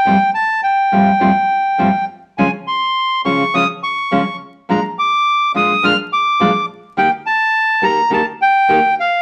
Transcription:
X:1
M:4/4
L:1/8
Q:1/4=104
K:Fmix
V:1 name="Bandoneon"
g a g4- g z | _a c'2 _d' e' d'2 z | b d'2 e' f' d'2 z | g a2 b a g2 f |]
V:2 name="Nylon-string guitar" clef=bass
[F,,A,,F,G,CF] z2 [F,,A,,F,G,CF] [F,,A,,F,G,CF] z [F,,A,,F,G,CF] z | [_D,F,_A,_DF] z2 [D,F,A,DF] [D,F,A,DF] z [D,F,A,DF] z | [B,,F,_A,DF] z2 [B,,F,A,DF] [B,,F,A,DF] z [B,,F,A,DF] z | [E,B,EG] z2 [E,B,EG] [E,B,EG] z [E,B,EG] z |]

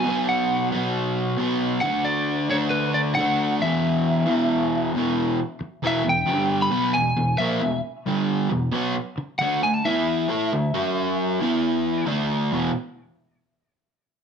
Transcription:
X:1
M:4/4
L:1/16
Q:1/4=135
K:Dlyd
V:1 name="Lead electric guitar"
g2 f4 z8 z2 | f2 d4 c2 B2 d2 f4 | e12 z4 | z4 e2 =g4- g b3 ^g2- |
g2 e4 z8 z2 | z4 f2 g a e8- | e12 z4 | z16 |]
V:2 name="Overdriven electric guitar" clef=bass
[B,,F,B,]6 [B,,F,B,]6 [B,,F,B,]4 | [D,A,D]6 [D,A,D]6 [D,A,D]4 | [E,,B,,E,]6 [E,,B,,E,]6 [E,,B,,E,]4 | z4 [E,,B,,E,]2 [E,,B,,]2 [=G,,D,=G,]4 [B,,F,B,]2 [E,,B,,]2 |
[E,,B,,]2 [^A,,=F,^A,]2 [E,,B,,]2 z2 [=G,,D,=G,]4 [E,,B,,]2 [B,,^F,B,]2 | z4 [D,A,D]2 [D,A,]2 [E,B,E]4 [A,EA]2 [D,A,]2 | [F,CF]6 [E,B,E]6 [D,A,D]4 | [E,,B,,E,]2 z12 z2 |]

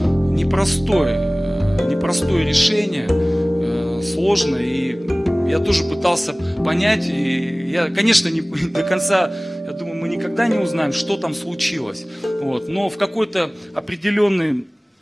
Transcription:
X:1
M:4/4
L:1/16
Q:"Swing 16ths" 1/4=69
K:Fmix
V:1 name="Kalimba"
z4 d4 c2 A4 B2- | B4 A3 G F6 z2 | z8 d8 | c8 A6 z2 |]
V:2 name="Tine electric piano"
[F,A,CDG]6 z2 [F,A,CDA]4 z2 [F,B,DEG]2- | [F,B,DEG]4 z4 [A,CFG=e]4 z2 [F,A,C=EG]2 | [F,A,CDFG]12- [F,A,CDFG]2 [F,B,DEFG]2- | [F,B,DEFG]12- [F,B,DEFG]2 z2 |]
V:3 name="Upright bass" clef=bass
F,,,6- F,,, G,,, z2 F,,,2 z2 E,,2- | E,,6- E,, E,, F,,2 =E,,2 z F,, E,,2 | z16 | z16 |]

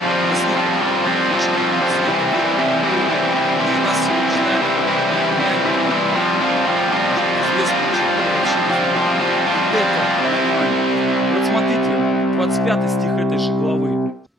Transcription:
X:1
M:4/4
L:1/8
Q:1/4=118
K:C
V:1 name="Overdriven electric guitar" clef=bass
[F,G,CF] [F,G,CF] [F,G,CF] [F,G,CF] [F,G,CF] [F,G,CF] [F,G,CF] [F,G,CF] | [C,E,G,CE] [C,E,G,CE] [C,E,G,CE] [C,E,G,CE] [C,E,G,CE] [C,E,G,CE] [C,E,G,CE] [C,E,G,CE] | [C,E,G,CE] [C,E,G,CE] [C,E,G,CE] [C,E,G,CE] [C,E,G,CE] [C,E,G,CE] [C,E,G,CE] [C,E,G,CE] | [F,G,CF] [F,G,CF] [F,G,CF] [F,G,CF] [F,G,CF] [F,G,CF] [F,G,CF] [F,G,CF] |
[F,G,CF] [F,G,CF] [F,G,CF] [F,G,CF] [F,G,CF] [F,G,CF] [F,G,CF] [F,G,CF] | [C,G,CE]8- | [C,G,CE]8 |]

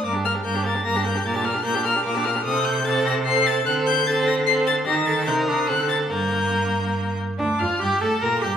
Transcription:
X:1
M:3/4
L:1/16
Q:1/4=148
K:Gm
V:1 name="Violin"
d'2 f'2 g'2 a'2 b'2 g'2 | a'2 f'2 g'2 f'2 d'2 f'2 | e'2 g'2 a'2 b'2 c''2 a'2 | ^f'2 g'2 a'2 b'2 c''2 a'2 |
b'2 a'2 g'2 e'2 ^f'2 a'2 | g'8- g'2 z2 | d'2 f'2 g'2 a'2 b'2 g'2 |]
V:2 name="Violin"
B G B G B G B G B G B G | B G B G B G B G B G B G | A4 A4 A4 | A4 A4 A4 |
G2 A2 B4 A4 | B8- B2 z2 | D2 F2 G2 A2 B2 G2 |]
V:3 name="Viola"
B, D B, D B, D B, D B, D B, D | B, D B, D B, D B, D B, D B, D | C4 C4 C4 | C4 C4 C4 |
E4 E2 D2 C4 | B,8- B,2 z2 | D2 F2 G2 A2 B2 G2 |]
V:4 name="Cello" clef=bass
G,,4 G,,4 G,,4 | B,,4 B,,4 B,,4 | C,12 | D,12 |
E,4 C,4 D,4 | G,,8- G,,2 z2 | D,,2 F,,2 G,,2 A,,2 B,,2 G,,2 |]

